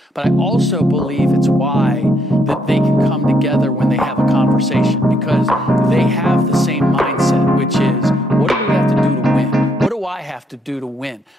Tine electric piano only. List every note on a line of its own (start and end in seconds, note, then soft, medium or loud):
0.24 0.38 C#3 medium
0.24 0.38 F3 medium
0.24 0.39 G#3 medium
0.24 0.39 C4 medium
0.24 0.39 F4 medium
0.53 0.61 C#3 medium
0.53 0.61 F3 medium
0.53 0.61 G#3 medium
0.53 0.62 C4 medium
0.53 0.62 F4 medium
0.80 0.89 C#3 medium
0.80 0.90 F3 medium
0.80 0.90 G#3 medium
0.80 0.90 C4 medium
0.80 0.90 F4 medium
1.18 1.45 C#3 medium
1.18 1.45 F3 medium
1.18 1.45 G#3 medium
1.18 1.45 C4 medium
1.18 1.46 F4 medium
1.46 1.55 C#3 medium
1.46 1.55 F3 medium
1.46 1.55 G#3 medium
1.46 1.56 C4 medium
1.46 1.56 F4 medium
1.74 1.88 C#3 medium
1.74 1.88 F#3 medium
1.74 1.89 G#3 medium
1.74 1.89 A#3 medium
1.74 1.89 D#4 medium
2.03 2.11 C#3 medium
2.03 2.11 F#3 medium
2.03 2.12 G#3 medium
2.03 2.12 A#3 medium
2.03 2.12 D#4 medium
2.30 2.39 C#3 medium
2.30 2.40 F#3 medium
2.30 2.40 G#3 medium
2.30 2.40 A#3 medium
2.30 2.40 D#4 medium
2.68 2.95 C#3 medium
2.68 2.95 F#3 medium
2.68 2.95 G#3 medium
2.68 2.95 A#3 medium
2.68 2.96 D#4 medium
2.96 3.05 C#3 medium
2.96 3.05 F#3 medium
2.96 3.05 G#3 medium
2.96 3.06 A#3 medium
2.96 3.06 D#4 medium
3.24 3.38 C#3 medium
3.24 3.38 G#3 medium
3.24 3.39 A#3 medium
3.24 3.39 C4 medium
3.24 3.39 D#4 medium
3.53 3.61 C#3 medium
3.53 3.61 G#3 medium
3.53 3.62 A#3 medium
3.53 3.62 C4 medium
3.53 3.62 D#4 medium
3.80 3.89 C#3 medium
3.80 3.90 G#3 medium
3.80 3.90 A#3 medium
3.80 3.90 C4 medium
3.80 3.90 D#4 medium
4.17 4.44 C#3 medium
4.17 4.45 G#3 medium
4.17 4.45 A#3 medium
4.17 4.45 C4 medium
4.17 4.45 D#4 medium
4.46 4.55 C#3 medium
4.46 4.55 G#3 medium
4.46 4.55 A#3 medium
4.46 4.55 C4 medium
4.46 4.56 D#4 medium
4.74 4.88 C3 medium
4.74 4.88 F#3 medium
4.74 4.89 G#3 medium
4.74 4.89 A#3 medium
4.74 4.89 D#4 medium
5.02 5.11 C3 medium
5.02 5.11 F#3 medium
5.02 5.11 G#3 medium
5.02 5.12 A#3 medium
5.02 5.12 D#4 medium
5.30 5.39 C3 medium
5.30 5.40 F#3 medium
5.30 5.40 G#3 medium
5.30 5.40 A#3 medium
5.30 5.40 D#4 medium
5.68 5.94 C3 medium
5.68 5.95 F#3 medium
5.68 5.95 G#3 medium
5.68 5.95 A#3 medium
5.68 5.95 D#4 medium
5.96 6.05 C3 medium
5.96 6.05 F#3 medium
5.96 6.05 G#3 medium
5.96 6.05 A#3 medium
5.96 6.06 D#4 medium
6.24 6.38 C#3 medium
6.24 6.38 F3 medium
6.24 6.39 G#3 medium
6.24 6.39 C4 medium
6.24 6.39 F4 medium
6.53 6.61 C#3 medium
6.53 6.61 F3 medium
6.53 6.61 G#3 medium
6.53 6.62 C4 medium
6.53 6.62 F4 medium
6.80 6.89 C#3 medium
6.80 6.90 F3 medium
6.80 6.90 G#3 medium
6.80 6.90 C4 medium
6.80 6.90 F4 medium
7.18 7.44 C#3 medium
7.18 7.45 F3 medium
7.18 7.45 G#3 medium
7.18 7.45 C4 medium
7.18 7.45 F4 loud
7.46 7.55 C#3 medium
7.46 7.55 F3 medium
7.46 7.55 G#3 medium
7.46 7.55 C4 medium
7.46 7.56 F4 medium
7.74 7.88 C#3 medium
7.74 7.88 F#3 medium
7.74 7.88 G#3 medium
7.74 7.89 A#3 medium
7.74 7.89 D#4 medium
8.02 8.11 C#3 medium
8.02 8.11 F#3 medium
8.02 8.11 G#3 medium
8.02 8.12 A#3 medium
8.02 8.12 D#4 medium
8.30 8.40 C#3 medium
8.30 8.40 F#3 medium
8.30 8.40 G#3 medium
8.30 8.40 A#3 medium
8.30 8.41 D#4 medium
8.67 8.94 C#3 medium
8.67 8.95 F#3 medium
8.67 8.95 G#3 medium
8.67 8.95 A#3 medium
8.67 8.95 D#4 medium
8.96 9.05 C#3 medium
8.96 9.05 F#3 medium
8.96 9.05 G#3 medium
8.96 9.06 A#3 medium
8.96 9.06 D#4 medium
9.24 9.38 C#3 medium
9.24 9.38 G#3 medium
9.24 9.39 A#3 medium
9.24 9.39 C4 medium
9.24 9.39 D#4 medium
9.52 9.61 C#3 medium
9.52 9.61 G#3 medium
9.52 9.61 A#3 medium
9.52 9.62 C4 medium
9.52 9.62 D#4 medium
9.80 9.87 C#3 medium
9.80 9.87 G#3 medium
9.80 9.87 A#3 medium
9.80 9.87 C4 medium
9.80 9.87 D#4 medium